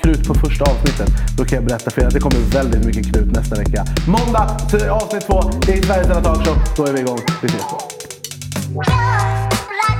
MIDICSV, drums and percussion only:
0, 0, Header, 1, 2, 480
1, 0, Start_track
1, 0, Key_signature, -6, "minor"
1, 0, Tempo, 413793
1, 42, Time_signature, 4, 2, 24, 8
1, 10063, End_track
2, 0, Start_track
2, 0, Title_t, "Drums"
2, 41, Note_on_c, 9, 36, 117
2, 41, Note_on_c, 9, 42, 83
2, 157, Note_off_c, 9, 36, 0
2, 157, Note_off_c, 9, 42, 0
2, 161, Note_on_c, 9, 42, 68
2, 277, Note_off_c, 9, 42, 0
2, 281, Note_on_c, 9, 42, 76
2, 397, Note_off_c, 9, 42, 0
2, 401, Note_on_c, 9, 36, 90
2, 401, Note_on_c, 9, 42, 49
2, 517, Note_off_c, 9, 36, 0
2, 517, Note_off_c, 9, 42, 0
2, 521, Note_on_c, 9, 42, 71
2, 637, Note_off_c, 9, 42, 0
2, 641, Note_on_c, 9, 42, 56
2, 757, Note_off_c, 9, 42, 0
2, 761, Note_on_c, 9, 36, 96
2, 761, Note_on_c, 9, 38, 95
2, 761, Note_on_c, 9, 42, 76
2, 877, Note_off_c, 9, 36, 0
2, 877, Note_off_c, 9, 38, 0
2, 877, Note_off_c, 9, 42, 0
2, 1001, Note_on_c, 9, 38, 110
2, 1001, Note_on_c, 9, 42, 79
2, 1117, Note_off_c, 9, 38, 0
2, 1117, Note_off_c, 9, 42, 0
2, 1121, Note_on_c, 9, 42, 67
2, 1237, Note_off_c, 9, 42, 0
2, 1241, Note_on_c, 9, 36, 96
2, 1241, Note_on_c, 9, 42, 57
2, 1357, Note_off_c, 9, 36, 0
2, 1357, Note_off_c, 9, 42, 0
2, 1361, Note_on_c, 9, 42, 57
2, 1477, Note_off_c, 9, 42, 0
2, 1481, Note_on_c, 9, 42, 74
2, 1597, Note_off_c, 9, 42, 0
2, 1601, Note_on_c, 9, 42, 58
2, 1717, Note_off_c, 9, 42, 0
2, 1721, Note_on_c, 9, 42, 75
2, 1837, Note_off_c, 9, 42, 0
2, 1961, Note_on_c, 9, 42, 85
2, 2077, Note_off_c, 9, 42, 0
2, 2081, Note_on_c, 9, 42, 65
2, 2197, Note_off_c, 9, 42, 0
2, 2201, Note_on_c, 9, 42, 73
2, 2317, Note_off_c, 9, 42, 0
2, 2321, Note_on_c, 9, 36, 93
2, 2321, Note_on_c, 9, 42, 52
2, 2437, Note_off_c, 9, 36, 0
2, 2437, Note_off_c, 9, 42, 0
2, 2441, Note_on_c, 9, 42, 72
2, 2557, Note_off_c, 9, 42, 0
2, 2561, Note_on_c, 9, 42, 56
2, 2677, Note_off_c, 9, 42, 0
2, 2681, Note_on_c, 9, 36, 97
2, 2681, Note_on_c, 9, 38, 96
2, 2681, Note_on_c, 9, 46, 85
2, 2797, Note_off_c, 9, 36, 0
2, 2797, Note_off_c, 9, 38, 0
2, 2797, Note_off_c, 9, 46, 0
2, 2921, Note_on_c, 9, 38, 110
2, 2921, Note_on_c, 9, 42, 79
2, 3037, Note_off_c, 9, 38, 0
2, 3037, Note_off_c, 9, 42, 0
2, 3041, Note_on_c, 9, 42, 69
2, 3157, Note_off_c, 9, 42, 0
2, 3161, Note_on_c, 9, 36, 95
2, 3161, Note_on_c, 9, 42, 61
2, 3277, Note_off_c, 9, 36, 0
2, 3277, Note_off_c, 9, 42, 0
2, 3281, Note_on_c, 9, 42, 57
2, 3397, Note_off_c, 9, 42, 0
2, 3401, Note_on_c, 9, 42, 75
2, 3517, Note_off_c, 9, 42, 0
2, 3521, Note_on_c, 9, 42, 59
2, 3637, Note_off_c, 9, 42, 0
2, 3641, Note_on_c, 9, 42, 73
2, 3642, Note_on_c, 9, 36, 94
2, 3757, Note_off_c, 9, 42, 0
2, 3758, Note_off_c, 9, 36, 0
2, 3881, Note_on_c, 9, 36, 118
2, 3881, Note_on_c, 9, 42, 82
2, 3997, Note_off_c, 9, 36, 0
2, 3997, Note_off_c, 9, 42, 0
2, 4001, Note_on_c, 9, 42, 67
2, 4117, Note_off_c, 9, 42, 0
2, 4121, Note_on_c, 9, 42, 74
2, 4237, Note_off_c, 9, 42, 0
2, 4241, Note_on_c, 9, 36, 92
2, 4241, Note_on_c, 9, 42, 49
2, 4357, Note_off_c, 9, 36, 0
2, 4357, Note_off_c, 9, 42, 0
2, 4361, Note_on_c, 9, 42, 75
2, 4477, Note_off_c, 9, 42, 0
2, 4482, Note_on_c, 9, 42, 56
2, 4598, Note_off_c, 9, 42, 0
2, 4601, Note_on_c, 9, 36, 96
2, 4601, Note_on_c, 9, 38, 96
2, 4601, Note_on_c, 9, 42, 78
2, 4717, Note_off_c, 9, 36, 0
2, 4717, Note_off_c, 9, 38, 0
2, 4717, Note_off_c, 9, 42, 0
2, 4841, Note_on_c, 9, 38, 110
2, 4841, Note_on_c, 9, 42, 80
2, 4957, Note_off_c, 9, 38, 0
2, 4957, Note_off_c, 9, 42, 0
2, 4961, Note_on_c, 9, 42, 70
2, 5077, Note_off_c, 9, 42, 0
2, 5081, Note_on_c, 9, 42, 59
2, 5082, Note_on_c, 9, 36, 95
2, 5197, Note_off_c, 9, 42, 0
2, 5198, Note_off_c, 9, 36, 0
2, 5202, Note_on_c, 9, 42, 57
2, 5318, Note_off_c, 9, 42, 0
2, 5322, Note_on_c, 9, 42, 75
2, 5438, Note_off_c, 9, 42, 0
2, 5442, Note_on_c, 9, 42, 60
2, 5558, Note_off_c, 9, 42, 0
2, 5561, Note_on_c, 9, 42, 75
2, 5677, Note_off_c, 9, 42, 0
2, 5802, Note_on_c, 9, 42, 83
2, 5918, Note_off_c, 9, 42, 0
2, 5922, Note_on_c, 9, 42, 65
2, 6038, Note_off_c, 9, 42, 0
2, 6042, Note_on_c, 9, 42, 74
2, 6158, Note_off_c, 9, 42, 0
2, 6162, Note_on_c, 9, 36, 93
2, 6162, Note_on_c, 9, 42, 51
2, 6278, Note_off_c, 9, 36, 0
2, 6278, Note_off_c, 9, 42, 0
2, 6282, Note_on_c, 9, 42, 74
2, 6398, Note_off_c, 9, 42, 0
2, 6402, Note_on_c, 9, 42, 54
2, 6518, Note_off_c, 9, 42, 0
2, 6522, Note_on_c, 9, 36, 100
2, 6522, Note_on_c, 9, 38, 96
2, 6522, Note_on_c, 9, 42, 64
2, 6522, Note_on_c, 9, 46, 81
2, 6602, Note_off_c, 9, 42, 0
2, 6602, Note_on_c, 9, 42, 64
2, 6638, Note_off_c, 9, 36, 0
2, 6638, Note_off_c, 9, 38, 0
2, 6638, Note_off_c, 9, 46, 0
2, 6682, Note_off_c, 9, 42, 0
2, 6682, Note_on_c, 9, 42, 65
2, 6762, Note_off_c, 9, 42, 0
2, 6762, Note_on_c, 9, 38, 111
2, 6762, Note_on_c, 9, 42, 81
2, 6878, Note_off_c, 9, 38, 0
2, 6878, Note_off_c, 9, 42, 0
2, 6882, Note_on_c, 9, 42, 68
2, 6998, Note_off_c, 9, 42, 0
2, 7002, Note_on_c, 9, 36, 97
2, 7002, Note_on_c, 9, 42, 60
2, 7118, Note_off_c, 9, 36, 0
2, 7118, Note_off_c, 9, 42, 0
2, 7122, Note_on_c, 9, 42, 55
2, 7238, Note_off_c, 9, 42, 0
2, 7242, Note_on_c, 9, 36, 61
2, 7242, Note_on_c, 9, 42, 75
2, 7358, Note_off_c, 9, 36, 0
2, 7358, Note_off_c, 9, 42, 0
2, 7362, Note_on_c, 9, 42, 58
2, 7478, Note_off_c, 9, 42, 0
2, 7482, Note_on_c, 9, 38, 90
2, 7482, Note_on_c, 9, 42, 74
2, 7598, Note_off_c, 9, 38, 0
2, 7598, Note_off_c, 9, 42, 0
2, 7602, Note_on_c, 9, 36, 91
2, 7718, Note_off_c, 9, 36, 0
2, 7722, Note_on_c, 9, 42, 85
2, 7838, Note_off_c, 9, 42, 0
2, 7842, Note_on_c, 9, 42, 68
2, 7958, Note_off_c, 9, 42, 0
2, 7962, Note_on_c, 9, 42, 74
2, 8078, Note_off_c, 9, 42, 0
2, 8082, Note_on_c, 9, 42, 51
2, 8198, Note_off_c, 9, 42, 0
2, 8202, Note_on_c, 9, 42, 71
2, 8318, Note_off_c, 9, 42, 0
2, 8322, Note_on_c, 9, 42, 55
2, 8438, Note_off_c, 9, 42, 0
2, 8442, Note_on_c, 9, 38, 99
2, 8442, Note_on_c, 9, 42, 76
2, 8558, Note_off_c, 9, 38, 0
2, 8558, Note_off_c, 9, 42, 0
2, 8682, Note_on_c, 9, 38, 108
2, 8682, Note_on_c, 9, 42, 79
2, 8798, Note_off_c, 9, 38, 0
2, 8798, Note_off_c, 9, 42, 0
2, 8802, Note_on_c, 9, 42, 71
2, 8918, Note_off_c, 9, 42, 0
2, 8922, Note_on_c, 9, 42, 59
2, 9038, Note_off_c, 9, 42, 0
2, 9042, Note_on_c, 9, 42, 57
2, 9158, Note_off_c, 9, 42, 0
2, 9162, Note_on_c, 9, 42, 75
2, 9278, Note_off_c, 9, 42, 0
2, 9282, Note_on_c, 9, 42, 60
2, 9398, Note_off_c, 9, 42, 0
2, 9402, Note_on_c, 9, 42, 74
2, 9518, Note_off_c, 9, 42, 0
2, 9642, Note_on_c, 9, 42, 83
2, 9758, Note_off_c, 9, 42, 0
2, 9762, Note_on_c, 9, 42, 66
2, 9878, Note_off_c, 9, 42, 0
2, 9882, Note_on_c, 9, 42, 77
2, 9998, Note_off_c, 9, 42, 0
2, 10002, Note_on_c, 9, 42, 52
2, 10063, Note_off_c, 9, 42, 0
2, 10063, End_track
0, 0, End_of_file